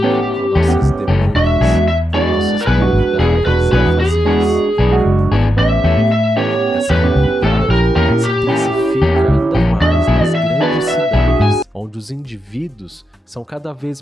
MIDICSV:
0, 0, Header, 1, 6, 480
1, 0, Start_track
1, 0, Tempo, 529101
1, 1218, Time_signature, 4, 2, 24, 8
1, 10545, End_track
2, 0, Start_track
2, 0, Title_t, "Lead electric guitar"
2, 0, Program_c, 0, 29
2, 0, Note_on_c, 0, 67, 69
2, 712, Note_off_c, 0, 67, 0
2, 1233, Note_on_c, 0, 76, 102
2, 1673, Note_off_c, 0, 76, 0
2, 1706, Note_on_c, 0, 76, 97
2, 1770, Note_off_c, 0, 76, 0
2, 1945, Note_on_c, 0, 74, 94
2, 2368, Note_on_c, 0, 70, 67
2, 2371, Note_off_c, 0, 74, 0
2, 2415, Note_off_c, 0, 70, 0
2, 2418, Note_on_c, 0, 71, 88
2, 2865, Note_off_c, 0, 71, 0
2, 2899, Note_on_c, 0, 68, 70
2, 3131, Note_off_c, 0, 68, 0
2, 3134, Note_on_c, 0, 71, 90
2, 3366, Note_off_c, 0, 71, 0
2, 3377, Note_on_c, 0, 71, 73
2, 3625, Note_off_c, 0, 71, 0
2, 3631, Note_on_c, 0, 68, 77
2, 4549, Note_off_c, 0, 68, 0
2, 5071, Note_on_c, 0, 76, 96
2, 5541, Note_off_c, 0, 76, 0
2, 5552, Note_on_c, 0, 76, 93
2, 5775, Note_off_c, 0, 76, 0
2, 5779, Note_on_c, 0, 73, 91
2, 6261, Note_on_c, 0, 71, 88
2, 6274, Note_off_c, 0, 73, 0
2, 6744, Note_off_c, 0, 71, 0
2, 6748, Note_on_c, 0, 69, 73
2, 6988, Note_off_c, 0, 69, 0
2, 6991, Note_on_c, 0, 70, 94
2, 7214, Note_off_c, 0, 70, 0
2, 7225, Note_on_c, 0, 70, 82
2, 7467, Note_on_c, 0, 67, 72
2, 7470, Note_off_c, 0, 70, 0
2, 8387, Note_off_c, 0, 67, 0
2, 8906, Note_on_c, 0, 76, 88
2, 9381, Note_off_c, 0, 76, 0
2, 9392, Note_on_c, 0, 76, 91
2, 9631, Note_off_c, 0, 76, 0
2, 9635, Note_on_c, 0, 74, 76
2, 9869, Note_off_c, 0, 74, 0
2, 9873, Note_on_c, 0, 76, 79
2, 10359, Note_off_c, 0, 76, 0
2, 10359, Note_on_c, 0, 80, 100
2, 10545, Note_off_c, 0, 80, 0
2, 10545, End_track
3, 0, Start_track
3, 0, Title_t, "Tine electric piano"
3, 0, Program_c, 1, 4
3, 29, Note_on_c, 1, 59, 73
3, 31, Note_on_c, 1, 61, 64
3, 37, Note_on_c, 1, 67, 80
3, 409, Note_off_c, 1, 59, 0
3, 410, Note_off_c, 1, 61, 0
3, 413, Note_off_c, 1, 67, 0
3, 616, Note_on_c, 1, 59, 72
3, 624, Note_on_c, 1, 61, 66
3, 628, Note_on_c, 1, 67, 80
3, 1002, Note_off_c, 1, 59, 0
3, 1006, Note_off_c, 1, 61, 0
3, 1008, Note_off_c, 1, 67, 0
3, 1224, Note_on_c, 1, 56, 67
3, 1226, Note_on_c, 1, 62, 62
3, 1233, Note_on_c, 1, 66, 73
3, 1683, Note_off_c, 1, 56, 0
3, 1684, Note_off_c, 1, 62, 0
3, 1688, Note_off_c, 1, 66, 0
3, 1936, Note_on_c, 1, 56, 71
3, 1946, Note_on_c, 1, 62, 62
3, 1949, Note_on_c, 1, 66, 78
3, 2323, Note_off_c, 1, 56, 0
3, 2328, Note_off_c, 1, 62, 0
3, 2329, Note_off_c, 1, 66, 0
3, 2542, Note_on_c, 1, 56, 60
3, 2551, Note_on_c, 1, 62, 58
3, 2557, Note_on_c, 1, 66, 71
3, 2925, Note_off_c, 1, 56, 0
3, 2930, Note_off_c, 1, 62, 0
3, 2933, Note_off_c, 1, 66, 0
3, 3146, Note_on_c, 1, 56, 70
3, 3148, Note_on_c, 1, 62, 62
3, 3154, Note_on_c, 1, 66, 78
3, 3604, Note_off_c, 1, 56, 0
3, 3606, Note_off_c, 1, 62, 0
3, 3609, Note_off_c, 1, 66, 0
3, 3858, Note_on_c, 1, 56, 73
3, 3862, Note_on_c, 1, 62, 67
3, 3868, Note_on_c, 1, 66, 84
3, 4244, Note_off_c, 1, 56, 0
3, 4246, Note_off_c, 1, 62, 0
3, 4249, Note_off_c, 1, 66, 0
3, 4460, Note_on_c, 1, 56, 72
3, 4463, Note_on_c, 1, 62, 68
3, 4468, Note_on_c, 1, 66, 88
3, 4845, Note_off_c, 1, 56, 0
3, 4846, Note_off_c, 1, 62, 0
3, 4849, Note_off_c, 1, 66, 0
3, 5050, Note_on_c, 1, 59, 67
3, 5058, Note_on_c, 1, 61, 59
3, 5065, Note_on_c, 1, 67, 71
3, 5517, Note_off_c, 1, 59, 0
3, 5521, Note_off_c, 1, 61, 0
3, 5524, Note_off_c, 1, 67, 0
3, 5772, Note_on_c, 1, 59, 71
3, 5776, Note_on_c, 1, 61, 63
3, 5782, Note_on_c, 1, 67, 79
3, 6161, Note_off_c, 1, 59, 0
3, 6164, Note_off_c, 1, 61, 0
3, 6167, Note_off_c, 1, 67, 0
3, 6373, Note_on_c, 1, 59, 62
3, 6379, Note_on_c, 1, 61, 63
3, 6385, Note_on_c, 1, 67, 66
3, 6761, Note_off_c, 1, 59, 0
3, 6765, Note_off_c, 1, 61, 0
3, 6767, Note_off_c, 1, 67, 0
3, 6969, Note_on_c, 1, 61, 63
3, 6981, Note_on_c, 1, 64, 62
3, 6986, Note_on_c, 1, 67, 72
3, 7437, Note_off_c, 1, 61, 0
3, 7443, Note_off_c, 1, 64, 0
3, 7445, Note_off_c, 1, 67, 0
3, 7685, Note_on_c, 1, 61, 71
3, 7696, Note_on_c, 1, 64, 66
3, 7698, Note_on_c, 1, 67, 83
3, 8078, Note_off_c, 1, 61, 0
3, 8083, Note_off_c, 1, 64, 0
3, 8084, Note_off_c, 1, 67, 0
3, 8299, Note_on_c, 1, 61, 77
3, 8309, Note_on_c, 1, 64, 72
3, 8314, Note_on_c, 1, 67, 83
3, 8684, Note_off_c, 1, 61, 0
3, 8689, Note_off_c, 1, 64, 0
3, 8691, Note_off_c, 1, 67, 0
3, 8902, Note_on_c, 1, 62, 73
3, 8906, Note_on_c, 1, 66, 65
3, 8916, Note_on_c, 1, 68, 81
3, 9362, Note_off_c, 1, 62, 0
3, 9364, Note_off_c, 1, 66, 0
3, 9369, Note_off_c, 1, 68, 0
3, 9619, Note_on_c, 1, 62, 75
3, 9625, Note_on_c, 1, 66, 71
3, 9633, Note_on_c, 1, 71, 84
3, 10003, Note_off_c, 1, 62, 0
3, 10006, Note_off_c, 1, 66, 0
3, 10011, Note_off_c, 1, 71, 0
3, 10222, Note_on_c, 1, 62, 64
3, 10228, Note_on_c, 1, 66, 61
3, 10232, Note_on_c, 1, 68, 75
3, 10545, Note_off_c, 1, 62, 0
3, 10545, Note_off_c, 1, 66, 0
3, 10545, Note_off_c, 1, 68, 0
3, 10545, End_track
4, 0, Start_track
4, 0, Title_t, "Clean electric guitar"
4, 0, Program_c, 2, 27
4, 23, Note_on_c, 2, 67, 59
4, 34, Note_on_c, 2, 61, 61
4, 38, Note_on_c, 2, 57, 57
4, 45, Note_on_c, 2, 52, 50
4, 166, Note_off_c, 2, 67, 0
4, 171, Note_off_c, 2, 61, 0
4, 173, Note_off_c, 2, 57, 0
4, 176, Note_off_c, 2, 52, 0
4, 501, Note_on_c, 2, 67, 70
4, 510, Note_on_c, 2, 61, 70
4, 514, Note_on_c, 2, 57, 61
4, 519, Note_on_c, 2, 52, 63
4, 644, Note_off_c, 2, 67, 0
4, 649, Note_off_c, 2, 61, 0
4, 651, Note_off_c, 2, 57, 0
4, 653, Note_off_c, 2, 52, 0
4, 978, Note_on_c, 2, 67, 75
4, 988, Note_on_c, 2, 61, 65
4, 993, Note_on_c, 2, 57, 63
4, 1000, Note_on_c, 2, 52, 62
4, 1123, Note_off_c, 2, 67, 0
4, 1128, Note_off_c, 2, 61, 0
4, 1130, Note_off_c, 2, 57, 0
4, 1134, Note_off_c, 2, 52, 0
4, 1462, Note_on_c, 2, 68, 69
4, 1469, Note_on_c, 2, 62, 60
4, 1476, Note_on_c, 2, 59, 57
4, 1481, Note_on_c, 2, 52, 61
4, 1605, Note_off_c, 2, 68, 0
4, 1608, Note_off_c, 2, 62, 0
4, 1612, Note_off_c, 2, 59, 0
4, 1614, Note_off_c, 2, 52, 0
4, 1942, Note_on_c, 2, 68, 66
4, 1949, Note_on_c, 2, 62, 64
4, 1955, Note_on_c, 2, 59, 54
4, 1963, Note_on_c, 2, 52, 58
4, 2085, Note_off_c, 2, 68, 0
4, 2089, Note_off_c, 2, 62, 0
4, 2091, Note_off_c, 2, 59, 0
4, 2095, Note_off_c, 2, 52, 0
4, 2421, Note_on_c, 2, 68, 64
4, 2431, Note_on_c, 2, 62, 59
4, 2437, Note_on_c, 2, 59, 59
4, 2443, Note_on_c, 2, 52, 50
4, 2565, Note_off_c, 2, 68, 0
4, 2569, Note_off_c, 2, 62, 0
4, 2573, Note_off_c, 2, 59, 0
4, 2576, Note_off_c, 2, 52, 0
4, 2899, Note_on_c, 2, 68, 68
4, 2907, Note_on_c, 2, 62, 56
4, 2912, Note_on_c, 2, 59, 52
4, 2920, Note_on_c, 2, 52, 56
4, 3044, Note_off_c, 2, 68, 0
4, 3048, Note_off_c, 2, 62, 0
4, 3050, Note_off_c, 2, 59, 0
4, 3054, Note_off_c, 2, 52, 0
4, 3382, Note_on_c, 2, 68, 73
4, 3389, Note_on_c, 2, 62, 60
4, 3398, Note_on_c, 2, 59, 68
4, 3404, Note_on_c, 2, 52, 57
4, 3525, Note_off_c, 2, 68, 0
4, 3529, Note_off_c, 2, 62, 0
4, 3533, Note_off_c, 2, 59, 0
4, 3536, Note_off_c, 2, 52, 0
4, 3864, Note_on_c, 2, 68, 64
4, 3874, Note_on_c, 2, 62, 60
4, 3880, Note_on_c, 2, 59, 58
4, 3885, Note_on_c, 2, 52, 51
4, 4007, Note_off_c, 2, 68, 0
4, 4011, Note_off_c, 2, 62, 0
4, 4015, Note_off_c, 2, 59, 0
4, 4017, Note_off_c, 2, 52, 0
4, 4338, Note_on_c, 2, 68, 70
4, 4348, Note_on_c, 2, 62, 72
4, 4354, Note_on_c, 2, 59, 67
4, 4360, Note_on_c, 2, 52, 56
4, 4484, Note_off_c, 2, 68, 0
4, 4488, Note_off_c, 2, 62, 0
4, 4492, Note_off_c, 2, 59, 0
4, 4494, Note_off_c, 2, 52, 0
4, 4823, Note_on_c, 2, 68, 77
4, 4831, Note_on_c, 2, 62, 70
4, 4837, Note_on_c, 2, 59, 64
4, 4842, Note_on_c, 2, 52, 61
4, 4966, Note_off_c, 2, 68, 0
4, 4970, Note_off_c, 2, 62, 0
4, 4973, Note_off_c, 2, 59, 0
4, 4976, Note_off_c, 2, 52, 0
4, 5300, Note_on_c, 2, 67, 65
4, 5305, Note_on_c, 2, 61, 62
4, 5313, Note_on_c, 2, 57, 60
4, 5318, Note_on_c, 2, 52, 60
4, 5445, Note_off_c, 2, 67, 0
4, 5447, Note_off_c, 2, 61, 0
4, 5451, Note_off_c, 2, 57, 0
4, 5454, Note_off_c, 2, 52, 0
4, 5777, Note_on_c, 2, 67, 60
4, 5783, Note_on_c, 2, 61, 62
4, 5788, Note_on_c, 2, 57, 57
4, 5793, Note_on_c, 2, 52, 51
4, 5923, Note_off_c, 2, 67, 0
4, 5926, Note_off_c, 2, 61, 0
4, 5929, Note_off_c, 2, 57, 0
4, 5931, Note_off_c, 2, 52, 0
4, 6256, Note_on_c, 2, 67, 68
4, 6265, Note_on_c, 2, 61, 60
4, 6272, Note_on_c, 2, 57, 56
4, 6278, Note_on_c, 2, 52, 56
4, 6403, Note_off_c, 2, 67, 0
4, 6407, Note_off_c, 2, 61, 0
4, 6411, Note_off_c, 2, 57, 0
4, 6414, Note_off_c, 2, 52, 0
4, 6735, Note_on_c, 2, 67, 61
4, 6744, Note_on_c, 2, 61, 62
4, 6751, Note_on_c, 2, 57, 57
4, 6757, Note_on_c, 2, 52, 50
4, 6882, Note_off_c, 2, 67, 0
4, 6887, Note_off_c, 2, 61, 0
4, 6890, Note_off_c, 2, 57, 0
4, 6893, Note_off_c, 2, 52, 0
4, 7218, Note_on_c, 2, 67, 68
4, 7225, Note_on_c, 2, 61, 57
4, 7232, Note_on_c, 2, 58, 69
4, 7238, Note_on_c, 2, 52, 56
4, 7364, Note_off_c, 2, 67, 0
4, 7367, Note_off_c, 2, 61, 0
4, 7371, Note_off_c, 2, 58, 0
4, 7374, Note_off_c, 2, 52, 0
4, 7700, Note_on_c, 2, 67, 65
4, 7707, Note_on_c, 2, 61, 63
4, 7712, Note_on_c, 2, 58, 54
4, 7719, Note_on_c, 2, 52, 56
4, 7844, Note_off_c, 2, 67, 0
4, 7848, Note_off_c, 2, 61, 0
4, 7851, Note_off_c, 2, 58, 0
4, 7854, Note_off_c, 2, 52, 0
4, 8180, Note_on_c, 2, 67, 75
4, 8187, Note_on_c, 2, 61, 73
4, 8193, Note_on_c, 2, 58, 64
4, 8202, Note_on_c, 2, 52, 60
4, 8324, Note_off_c, 2, 67, 0
4, 8328, Note_off_c, 2, 61, 0
4, 8331, Note_off_c, 2, 58, 0
4, 8335, Note_off_c, 2, 52, 0
4, 8660, Note_on_c, 2, 67, 75
4, 8667, Note_on_c, 2, 61, 68
4, 8675, Note_on_c, 2, 58, 65
4, 8681, Note_on_c, 2, 52, 58
4, 8804, Note_off_c, 2, 67, 0
4, 8808, Note_off_c, 2, 61, 0
4, 8812, Note_off_c, 2, 58, 0
4, 8815, Note_off_c, 2, 52, 0
4, 9140, Note_on_c, 2, 68, 69
4, 9147, Note_on_c, 2, 62, 72
4, 9151, Note_on_c, 2, 59, 65
4, 9158, Note_on_c, 2, 52, 58
4, 9284, Note_off_c, 2, 68, 0
4, 9288, Note_off_c, 2, 62, 0
4, 9289, Note_off_c, 2, 59, 0
4, 9293, Note_off_c, 2, 52, 0
4, 9623, Note_on_c, 2, 68, 70
4, 9632, Note_on_c, 2, 62, 65
4, 9637, Note_on_c, 2, 59, 62
4, 9643, Note_on_c, 2, 52, 55
4, 9765, Note_off_c, 2, 68, 0
4, 9769, Note_off_c, 2, 62, 0
4, 9772, Note_off_c, 2, 59, 0
4, 9775, Note_off_c, 2, 52, 0
4, 10101, Note_on_c, 2, 68, 64
4, 10107, Note_on_c, 2, 62, 57
4, 10116, Note_on_c, 2, 59, 57
4, 10123, Note_on_c, 2, 52, 58
4, 10244, Note_off_c, 2, 68, 0
4, 10247, Note_off_c, 2, 62, 0
4, 10251, Note_off_c, 2, 59, 0
4, 10255, Note_off_c, 2, 52, 0
4, 10545, End_track
5, 0, Start_track
5, 0, Title_t, "Fingered electric bass"
5, 0, Program_c, 3, 33
5, 0, Note_on_c, 3, 45, 76
5, 309, Note_off_c, 3, 45, 0
5, 505, Note_on_c, 3, 40, 89
5, 687, Note_off_c, 3, 40, 0
5, 743, Note_on_c, 3, 37, 89
5, 834, Note_off_c, 3, 37, 0
5, 978, Note_on_c, 3, 30, 83
5, 1163, Note_off_c, 3, 30, 0
5, 1221, Note_on_c, 3, 28, 84
5, 1405, Note_off_c, 3, 28, 0
5, 1458, Note_on_c, 3, 35, 97
5, 1551, Note_off_c, 3, 35, 0
5, 1577, Note_on_c, 3, 40, 75
5, 2224, Note_off_c, 3, 40, 0
5, 2424, Note_on_c, 3, 35, 79
5, 2607, Note_off_c, 3, 35, 0
5, 2657, Note_on_c, 3, 32, 103
5, 2751, Note_off_c, 3, 32, 0
5, 2894, Note_on_c, 3, 28, 82
5, 3081, Note_off_c, 3, 28, 0
5, 3144, Note_on_c, 3, 28, 82
5, 3327, Note_off_c, 3, 28, 0
5, 3380, Note_on_c, 3, 35, 96
5, 3473, Note_off_c, 3, 35, 0
5, 3504, Note_on_c, 3, 40, 78
5, 4149, Note_off_c, 3, 40, 0
5, 4344, Note_on_c, 3, 35, 84
5, 4527, Note_off_c, 3, 35, 0
5, 4585, Note_on_c, 3, 30, 78
5, 4799, Note_off_c, 3, 30, 0
5, 4821, Note_on_c, 3, 32, 75
5, 5037, Note_off_c, 3, 32, 0
5, 5058, Note_on_c, 3, 33, 81
5, 5244, Note_off_c, 3, 33, 0
5, 5296, Note_on_c, 3, 40, 91
5, 5391, Note_off_c, 3, 40, 0
5, 5417, Note_on_c, 3, 45, 78
5, 6065, Note_off_c, 3, 45, 0
5, 6259, Note_on_c, 3, 40, 80
5, 6444, Note_off_c, 3, 40, 0
5, 6490, Note_on_c, 3, 37, 99
5, 6587, Note_off_c, 3, 37, 0
5, 6736, Note_on_c, 3, 33, 81
5, 6923, Note_off_c, 3, 33, 0
5, 6973, Note_on_c, 3, 34, 88
5, 7161, Note_off_c, 3, 34, 0
5, 7221, Note_on_c, 3, 40, 91
5, 7314, Note_off_c, 3, 40, 0
5, 7345, Note_on_c, 3, 46, 73
5, 7989, Note_off_c, 3, 46, 0
5, 8179, Note_on_c, 3, 40, 83
5, 8364, Note_off_c, 3, 40, 0
5, 8421, Note_on_c, 3, 37, 97
5, 8514, Note_off_c, 3, 37, 0
5, 8659, Note_on_c, 3, 34, 83
5, 8844, Note_off_c, 3, 34, 0
5, 8896, Note_on_c, 3, 40, 85
5, 9082, Note_off_c, 3, 40, 0
5, 9141, Note_on_c, 3, 35, 94
5, 9233, Note_off_c, 3, 35, 0
5, 9261, Note_on_c, 3, 52, 82
5, 9905, Note_off_c, 3, 52, 0
5, 10102, Note_on_c, 3, 35, 90
5, 10285, Note_off_c, 3, 35, 0
5, 10339, Note_on_c, 3, 44, 97
5, 10431, Note_off_c, 3, 44, 0
5, 10545, End_track
6, 0, Start_track
6, 0, Title_t, "Muted fingered electric bass strokes"
6, 6620, Note_on_c, 9, 29, 31
6, 6711, Note_off_c, 9, 29, 0
6, 10467, Note_on_c, 9, 29, 30
6, 10545, Note_off_c, 9, 29, 0
6, 10545, End_track
0, 0, End_of_file